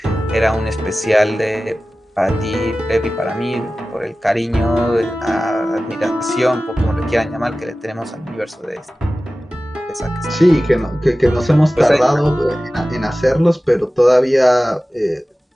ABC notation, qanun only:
X:1
M:9/8
L:1/16
Q:3/8=80
K:none
V:1 name="Qanun"
A2 B2 A2 A2 ^G2 z8 | A2 B3/2 B/2 A2 A3/2 A/2 ^G2 z8 | E2 F2 E2 E4- E D E2 F2 E2 | D12- D2 z4 |
z4 A2 ^G2 A2 B2 A6 | F2 E2 D2 E2 F2 D2 E6 |]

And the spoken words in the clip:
era un especial de para ti, Pepe, y para mí, por el cariño, admiración, por como le quieran llamar, que le tenemos al universo de, de Sí, que, que, nos hemos pues tardado en, hacerlos, pero todavía eh,